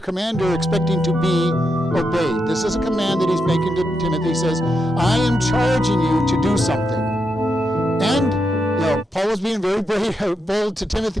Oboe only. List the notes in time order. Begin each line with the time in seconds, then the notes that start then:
0.34 G5
1.14 F#5
1.52 E5
1.91 F#5
2.69 E5
3.47 B5
4.22 A5
4.61 G5
5.00 F#5
5.40 F#5
5.79 B5
6.58 E5
7.36 E5
8.14 D5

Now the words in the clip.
commander expecting to be obeyed. This is a command that he's making to Timothy. He says, I am charging you to do something. And, you know, Paul was being very brave, bold to Timothy.